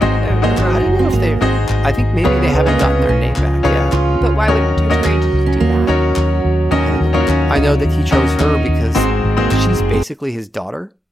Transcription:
0.01 G#1 G#2 F#3 C4 D#4 F#4 G#4 C5 D#5
0.29 G#1
0.42 A#3 D#4 F#4 G#4 C5 D#5
0.57 G#1 C4, clap
0.86 F#1
0.99 C4
1.13 G#1 A#3
1.41 G#1 C4 D#4 F#4 G#4 C5 D#5
1.69 G#1, clap
1.97 G#1
2.24 C#2 C#3 G#3 B3 C#4 F4 G#4 B4 C#5
2.53 C#2
2.66 A#3 C#4 F4 G#4 B4 D#5
2.80 C#2 B3, clap
3.09 B1 C#4
3.36 C#2 F3 F4, clap
3.63 C#2 C#4 D#4 F4 G#4 B4 C#5
3.92 C#2 F4, clap
4.20 C#2
4.47 D#2 D#3 F#3 C#4 D#4 F#4 A#4 C#5
4.76 D#2
4.90 A#3 C#4 D#4 F#4 A#4 D#5
5.04 D#2 C#4, clap
5.32 C#2
5.46 C#4
5.60 D#2 A#3
5.87 D#2 C#4 D#4 F#4 A#4 C#5
6.16 D#2, clap
6.44 D#2
6.71 D#2 D#3 C#4 D#4 F#4 A#4 D#5
7.00 D#2
7.13 A#3 C#4 D#4 F4 A#4 C#5
7.20 F#4
7.28 D#2 C#4, clap
7.56 C#2 D#4
7.84 D#2
8.11 D#2 C#4 D#4 F#4 A#4 D#5
8.40 D#2 D#4, clap
8.67 D#2
8.95 G#1 G#2 G#3 C4 D#4 F#4 G#4 C5
9.24 G#1
9.37 A#3 C4 D#4 F#4 G#4 C5
9.51 G#1 C4, clap
9.79 F#1
9.93 C4

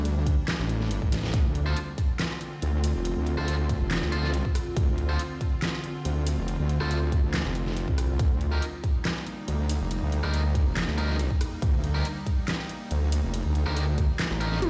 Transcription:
Already playing: D2 G3 A#3 D4
0.05 closed hi-hat
0.27 kick, closed hi-hat
0.48 snare, clap, closed hi-hat
0.59 A1
0.69 closed hi-hat
0.81 snare
0.91 closed hi-hat
1.02 A1, kick
1.12 snare, open hi-hat
1.23 snare
1.34 D2 D3 C4 F4, kick, closed hi-hat
1.55 closed hi-hat
1.66 F4 A4 C5
1.77 closed hi-hat
1.98 kick, closed hi-hat
2.19 snare, clap, closed hi-hat
2.41 closed hi-hat
2.62 D2, closed hi-hat
2.84 open hi-hat
2.95 F1
3.05 closed hi-hat
3.16 D2
3.27 closed hi-hat
3.37 D2 F4 A4 C5, cross-stick
3.48 closed hi-hat
3.69 kick, closed hi-hat
3.81 F1
3.91 snare, clap, closed hi-hat
4.02 D2
4.12 F4 A4 C5, closed hi-hat
4.23 snare
4.34 closed hi-hat
4.45 kick
4.55 cross-stick, open hi-hat
4.77 D2, kick, closed hi-hat
4.98 closed hi-hat
5.09 F4 A4 C5
5.19 closed hi-hat
5.41 kick, closed hi-hat
5.62 snare, clap, closed hi-hat
5.84 closed hi-hat
6.05 D2, closed hi-hat
6.27 open hi-hat
6.38 F1
6.48 closed hi-hat
6.59 D2
6.69 closed hi-hat
6.80 D2 F4 A4 C5, cross-stick
6.91 closed hi-hat
7.12 kick, closed hi-hat
7.23 D2
7.34 snare, clap, closed hi-hat
7.45 F1
7.55 closed hi-hat
7.66 snare
7.77 closed hi-hat
7.88 C2, kick
7.98 cross-stick, open hi-hat
8.19 D2 G3 A#3 D#4, kick, closed hi-hat
8.41 closed hi-hat
8.52 D#4 G4 A#4
8.62 closed hi-hat
8.84 kick, closed hi-hat
9.05 snare, clap, closed hi-hat
9.27 closed hi-hat
9.48 D2, closed hi-hat
9.69 open hi-hat
9.81 F1
9.91 closed hi-hat
10.02 D2
10.12 closed hi-hat
10.23 D2 D#4 G4 A#4, cross-stick
10.34 closed hi-hat
10.55 kick, closed hi-hat
10.66 F1
10.77 snare, clap, closed hi-hat
10.88 D2
10.98 D#4 G4 A#4, closed hi-hat
11.09 snare
11.19 closed hi-hat
11.31 kick
11.41 cross-stick, open hi-hat
11.62 D2, kick, closed hi-hat
11.84 closed hi-hat
11.95 D#4 G4 A#4
12.05 closed hi-hat
12.27 kick, closed hi-hat
12.48 snare, clap, closed hi-hat
12.69 closed hi-hat
12.91 D2, closed hi-hat
13.12 open hi-hat
13.23 F1
13.34 closed hi-hat
13.45 D2
13.55 closed hi-hat
13.66 D2 D#4 G4 A#4, cross-stick
13.77 closed hi-hat
13.98 kick, closed hi-hat
14.19 snare, clap, closed hi-hat
14.31 A1
14.40 D#4 G4 A#4, closed hi-hat
14.52 snare
14.62 closed hi-hat, high tom

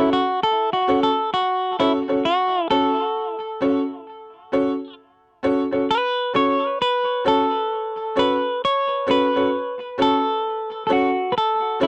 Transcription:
Already playing: C#4 E4 F#4
0.00 A4 C#5
0.13 F#4
0.43 A4
0.73 F#4
0.88 C#4 F#4 A4 C#5
1.03 A4
1.34 F#4
1.79 C#4 E4 F#4 A4 C#5
2.08 C#4 F#4 A4 C#5
2.25 F#4
2.70 C#4 F#4 A4 C#5
3.61 C#4 F#4 A4 C#5
4.52 C#4 F#4 A4 C#5
5.43 C#4 F#4 A4 C#5
5.71 C#4 F#4 A4 C#5
5.91 B4
6.34 C#4 F#4 A4 C#5
6.82 B4
7.25 C#4 F#4 A4 C#5
8.16 C#4 F#4 A4 B4 C#5
8.65 C#5
9.07 C#4 F#4 A4 C#5
9.11 B4
9.35 C#4 F#4 A4 C#5
9.98 C#4 F#4 A4 C#5
10.02 A4
10.87 C#4 F#4 A4 C#5
10.92 F#4
11.32 B4
11.38 A4
11.80 C#4 E4 F#4 A4 C#5

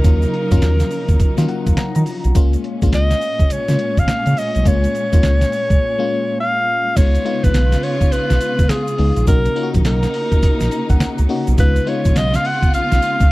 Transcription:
Already playing: C#3 F#3 A#3 C#4 D#4 E4 F4 A#4
0.04 D#2 F#3 A#3 C#4 F4, kick, closed hi-hat, shaker
0.22 closed hi-hat, shaker
0.34 closed hi-hat
0.51 F#2 F3 A#3 C#4 F4, kick, closed hi-hat, shaker
0.57 F#3
0.62 D#2, snare, closed hi-hat, shaker
0.80 snare, closed hi-hat, shaker
0.91 open hi-hat, shaker
1.08 D#2, kick, closed hi-hat, shaker
1.20 D#3, kick, closed hi-hat, shaker
1.37 D#3 F#3 A#3 C#4 F4, snare, closed hi-hat, shaker
1.48 F#5, closed hi-hat
1.66 D#2, kick, closed hi-hat, shaker
1.77 A#5, snare, closed hi-hat, shaker
1.95 D#3 A#5, closed hi-hat, shaker
2.06 open hi-hat, shaker
2.24 B1, closed hi-hat, shaker
2.35 C#2 A#2 G#3 A#3 C#4 F4, kick, closed hi-hat, shaker
2.53 closed hi-hat, shaker
2.64 closed hi-hat
2.82 A#1 G#3 A#3 C#4 F4, kick, closed hi-hat, shaker
2.92 C#2 D#5, snare, closed hi-hat, shaker
3.10 snare, closed hi-hat, shaker
3.21 open hi-hat, shaker
3.39 C#2, kick, closed hi-hat, shaker
3.50 C#3 C#5, closed hi-hat, shaker
3.68 C#3 G#3 A#3 C#4 F4, snare, closed hi-hat, shaker
3.79 closed hi-hat
3.97 C#2 F5, kick, closed hi-hat, shaker
4.08 snare, closed hi-hat, shaker
4.26 C#3, closed hi-hat, shaker
4.37 D#5, open hi-hat, shaker
4.55 B1, closed hi-hat, shaker
4.65 C#2 G#3 A#3 C#4 F4 C#5, kick, closed hi-hat, shaker
4.84 closed hi-hat, shaker
4.95 closed hi-hat, shaker
5.12 D#2 G#3 A#3 C#4 F4, kick, closed hi-hat, shaker
5.23 C#2, snare, closed hi-hat, shaker
5.41 snare, closed hi-hat, shaker
5.52 open hi-hat, shaker
5.70 C#2, kick, closed hi-hat, shaker
5.98 G#3 A#3 C#4 F4
6.40 F5
6.96 C#2 C#3 G#3 B3 D#4 F4 C#5, kick, closed hi-hat, crash, tambourine, shaker
7.15 closed hi-hat, shaker
7.25 G#3 B3 D#4 F4, closed hi-hat, tambourine
7.44 A#1 B4, kick, closed hi-hat, shaker
7.54 B1, snare, closed hi-hat, tambourine, shaker
7.72 snare, closed hi-hat, shaker
7.83 C#5, open hi-hat, tambourine
8.01 kick, closed hi-hat, shaker
8.12 B1 B4, closed hi-hat, tambourine, shaker
8.30 B1, snare, closed hi-hat, shaker
8.41 closed hi-hat, tambourine, shaker
8.59 C#2, kick, closed hi-hat, shaker
8.69 G#4, snare, closed hi-hat, tambourine, shaker
8.88 closed hi-hat, shaker
8.98 C#2 G#3 B3 D#4 G#4, open hi-hat
9.16 A#1, closed hi-hat, shaker
9.27 B1 C#3 A#3 C#4 D#4 F#4 A#4, kick, closed hi-hat, tambourine, shaker
9.45 closed hi-hat, shaker
9.56 A#3 C#4 D#4 F4, closed hi-hat, tambourine
9.63 F#4
9.74 A#1, kick, closed hi-hat, shaker
9.85 B1 A#4, snare, closed hi-hat, tambourine, shaker
10.03 snare, closed hi-hat, shaker
10.14 open hi-hat, tambourine
10.32 kick, closed hi-hat, shaker
10.43 A#1, kick, closed hi-hat, tambourine, shaker
10.60 A#1, snare, closed hi-hat, shaker
10.71 A#5, closed hi-hat, tambourine, shaker
10.89 B1 F#5, kick, closed hi-hat, shaker
11.00 C#2 F#5, snare, closed hi-hat, tambourine, shaker
11.18 C#2, closed hi-hat, shaker
11.29 A#3 C#4 D#4 F#4, open hi-hat
11.47 B1, closed hi-hat, shaker
11.58 C#2 G#3 B3 D#4 F4 B4, kick, closed hi-hat, tambourine, shaker
11.76 closed hi-hat, shaker
11.86 G#3 B3 D#4 F4 C#5, closed hi-hat, tambourine
12.05 A#1, kick, closed hi-hat, shaker
12.16 B1 D#5, snare, closed hi-hat, tambourine, shaker
12.34 F5, snare, closed hi-hat, shaker
12.45 F#5, open hi-hat, tambourine
12.62 kick, closed hi-hat, shaker
12.74 B1 F5, closed hi-hat, tambourine, shaker
12.92 B1, snare, closed hi-hat, shaker
13.02 closed hi-hat, tambourine, shaker
13.20 C#2, kick, closed hi-hat, shaker

